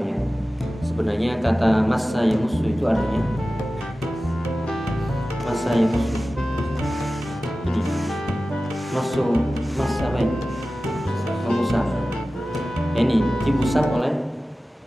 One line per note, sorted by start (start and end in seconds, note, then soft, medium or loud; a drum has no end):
0.17 0.78 B1 medium
0.17 0.53 D3 medium
0.17 0.53 D4 medium
0.17 high conga soft
0.39 high conga soft
0.60 0.78 A3 medium
0.60 0.78 A4 medium
0.60 high conga medium
0.81 1.42 E2 medium
0.81 1.17 D4 medium
0.81 1.17 D5 medium
0.81 high conga soft
1.03 high conga soft
1.24 1.59 G#3 medium
1.24 1.60 G#4 medium
1.24 high conga soft
1.46 2.47 F2 medium
1.46 high conga medium
1.67 2.02 D#3 medium
1.67 2.02 D#4 medium
1.67 high conga medium
1.89 high conga soft
2.10 2.45 C4 medium
2.10 2.45 C5 medium
2.10 high conga soft
2.31 high conga medium
2.52 2.92 E2 medium
2.52 2.88 D3 medium
2.52 2.88 D4 medium
2.52 high conga soft
2.74 high conga soft
2.95 3.15 B1 medium
2.95 3.35 B2 medium
2.95 3.30 G#3 medium
2.95 3.31 G#4 medium
2.95 3.35 B4 loud
2.95 high conga soft
3.16 4.17 A1 medium
3.16 high conga medium
3.37 3.78 A2 medium
3.37 3.55 G3 medium
3.37 3.56 G4 medium
3.37 3.78 A4 loud
3.37 high conga medium
3.59 3.94 C3 medium
3.59 3.95 C4 medium
3.59 3.95 C5 medium
3.59 high bongo medium
3.59 high conga soft
3.80 3.90 G2 medium
3.80 3.91 G4 medium
3.80 high bongo soft
3.80 high conga soft
3.80 high timbale medium
4.02 4.26 E2 medium
4.02 4.37 E3 medium
4.02 4.37 E4 medium
4.02 4.25 E4 medium
4.02 4.37 G4 medium
4.02 high bongo medium
4.02 high conga medium
4.02 high timbale medium
4.02 low timbale medium
4.23 4.83 E2 medium
4.23 4.47 F2 medium
4.23 4.47 F4 medium
4.23 high bongo soft
4.23 high conga soft
4.45 4.66 E2 medium
4.45 4.62 C3 medium
4.45 4.63 C4 medium
4.45 4.66 E4 medium
4.45 4.63 C5 medium
4.45 high bongo medium
4.45 high conga soft
4.45 high timbale medium
4.66 5.11 G2 medium
4.66 5.01 E3 medium
4.66 5.02 E4 medium
4.66 5.11 G4 loud
4.66 5.02 G4 medium
4.66 high conga soft
4.87 5.88 A1 medium
4.87 high bongo soft
4.87 low bongo medium
4.87 high conga medium
4.87 high timbale medium
4.87 low timbale medium
5.09 5.30 B2 medium
5.09 5.44 C#3 medium
5.09 5.44 C#4 medium
5.09 5.30 B4 medium
5.09 5.44 C#5 medium
5.09 high bongo soft
5.09 high conga medium
5.30 6.12 A2 medium
5.30 6.12 A4 loud
5.30 high bongo medium
5.30 high conga soft
5.30 high timbale medium
5.51 5.86 F3 medium
5.51 5.87 F4 medium
5.51 5.87 G4 medium
5.51 high bongo soft
5.51 high conga soft
5.72 high bongo medium
5.72 high conga medium
5.72 high timbale medium
5.72 low timbale medium
5.94 6.33 C#2 medium
5.94 6.29 C#3 medium
5.94 6.29 C#4 medium
5.94 6.29 C#5 medium
5.94 high bongo soft
5.94 high conga soft
5.94 high timbale medium
6.15 high bongo medium
6.15 high conga soft
6.15 high timbale medium
6.36 6.56 C2 medium
6.36 6.81 C3 medium
6.36 6.71 F3 medium
6.36 6.72 F4 medium
6.36 6.72 G4 medium
6.36 6.81 C5 loud
6.36 high conga soft
6.58 7.58 D2 medium
6.58 high bongo soft
6.58 low bongo medium
6.58 high conga medium
6.58 high timbale medium
6.58 low timbale medium
6.79 7.22 A2 medium
6.79 6.97 D3 medium
6.79 6.97 D4 medium
6.79 7.22 A4 loud
6.79 6.97 D5 medium
6.79 high bongo soft
6.79 high conga medium
6.79 high timbale loud
7.01 7.36 D3 medium
7.01 7.36 D4 medium
7.01 7.36 D5 medium
7.01 high bongo medium
7.01 high conga soft
7.22 7.42 G2 medium
7.22 7.42 G4 medium
7.22 high bongo soft
7.22 high conga soft
7.22 high timbale medium
7.43 7.63 E2 medium
7.43 7.78 F3 medium
7.43 7.63 E4 medium
7.43 7.78 F4 medium
7.43 7.78 A4 medium
7.43 high bongo medium
7.43 high conga medium
7.43 high timbale medium
7.43 low timbale medium
7.64 8.24 F2 medium
7.64 7.88 F2 medium
7.64 7.88 F4 medium
7.64 high bongo soft
7.64 high conga soft
7.85 8.07 E2 medium
7.85 8.03 D3 medium
7.85 8.03 D4 medium
7.85 8.08 E4 medium
7.85 8.04 D5 medium
7.85 high bongo medium
7.85 high conga soft
7.85 high timbale medium
8.07 8.47 G2 medium
8.07 8.42 F3 medium
8.07 8.42 F4 medium
8.07 8.47 G4 loud
8.07 8.42 A4 medium
8.07 high conga soft
8.28 9.29 G2 medium
8.28 high bongo soft
8.28 low bongo medium
8.28 high conga medium
8.28 high timbale medium
8.28 low timbale medium
8.49 8.73 B2 medium
8.49 8.84 D3 medium
8.49 8.85 D4 medium
8.49 8.73 B4 medium
8.49 8.85 D5 medium
8.49 high bongo soft
8.70 9.57 G2 medium
8.70 9.57 G4 medium
8.70 high bongo medium
8.70 high conga soft
8.70 high timbale medium
8.92 9.27 F3 medium
8.92 9.27 F4 medium
8.92 9.27 G4 medium
8.92 high bongo soft
8.92 high conga soft
9.13 high bongo medium
9.13 high conga medium
9.13 high timbale medium
9.13 low timbale medium
9.35 9.75 D2 medium
9.35 9.70 D3 medium
9.35 9.70 D4 medium
9.35 9.70 D5 medium
9.35 high bongo soft
9.35 high conga soft
9.35 high timbale medium
9.56 high bongo medium
9.56 high conga soft
9.56 high timbale medium
9.78 9.98 D2 medium
9.78 10.23 G#2 medium
9.78 10.13 F3 medium
9.78 10.13 G3 medium
9.78 10.13 F4 medium
9.78 10.23 G#4 loud
9.78 high conga soft
9.99 11.00 C2 medium
9.99 high bongo soft
9.99 low bongo medium
9.99 high conga medium
9.99 high timbale medium
9.99 low timbale medium
10.20 10.65 C3 medium
10.20 10.38 E3 medium
10.20 10.38 E4 medium
10.20 10.66 C5 loud
10.20 10.38 E5 medium
10.20 high bongo soft
10.20 high conga medium
10.20 high timbale medium
10.41 10.76 E3 medium
10.41 10.77 E4 medium
10.41 10.77 E5 medium
10.41 high bongo medium
10.41 high conga soft
10.63 10.84 B2 medium
10.63 10.85 B4 medium
10.63 high bongo soft
10.63 high conga soft
10.63 high timbale medium
10.84 11.05 A2 medium
10.84 11.19 G3 medium
10.84 11.20 G4 medium
10.84 11.20 A4 medium
10.84 11.05 A4 loud
10.84 high bongo medium
10.84 high conga medium
10.84 high timbale medium
10.84 low timbale medium
11.06 11.66 G2 loud
11.06 11.46 B2 medium
11.06 11.46 B4 medium
11.06 high bongo soft
11.06 high conga soft
11.27 11.44 E3 medium
11.27 11.45 E4 medium
11.27 11.45 E5 medium
11.27 high bongo medium
11.27 high conga soft
11.27 high timbale medium
11.48 11.94 C3 medium
11.48 11.83 G3 medium
11.48 11.83 G4 medium
11.48 11.84 A4 medium
11.48 11.94 C5 loud
11.48 high conga soft
11.69 12.70 B1 medium
11.69 high bongo soft
11.69 low bongo medium
11.69 high conga medium
11.69 high timbale medium
11.69 low timbale medium
11.91 12.13 B2 medium
11.91 12.26 D3 medium
11.91 12.26 D4 medium
11.91 12.13 B4 medium
11.91 12.26 D5 medium
11.91 high bongo soft
12.12 12.23 A2 medium
12.12 12.23 A4 medium
12.12 high bongo medium
12.12 high conga soft
12.12 high timbale medium
12.34 13.16 B2 medium
12.34 12.69 F3 medium
12.34 12.69 F4 medium
12.34 12.69 A4 medium
12.34 13.16 B4 loud
12.34 high bongo soft
12.34 high conga soft
12.55 high bongo medium
12.55 high conga medium
12.55 high timbale medium
12.55 low timbale medium
12.76 13.16 E2 medium
12.76 13.11 D3 medium
12.76 13.11 D4 medium
12.76 13.12 D5 medium
12.76 high bongo soft
12.76 high conga soft
12.76 high timbale medium
12.98 high bongo medium
12.98 high conga soft
12.98 high timbale medium
13.19 13.39 B1 medium
13.19 13.64 B2 medium
13.19 13.54 G#3 medium
13.19 13.54 G#4 medium
13.19 13.54 B4 medium
13.19 13.65 B4 loud
13.19 high conga soft
13.40 14.01 A1 medium
13.40 high bongo soft
13.40 low bongo medium
13.40 high conga medium
13.40 high timbale medium
13.40 low timbale medium
13.62 14.01 A2 medium
13.62 13.79 C3 medium
13.62 13.79 C4 medium
13.62 14.01 A4 loud
13.62 13.80 C5 medium
13.62 high bongo soft
13.62 high conga medium
13.62 high timbale medium
13.83 14.01 C3 medium
13.83 14.01 C4 medium
13.83 14.01 C5 medium
13.83 high bongo medium
13.83 high conga soft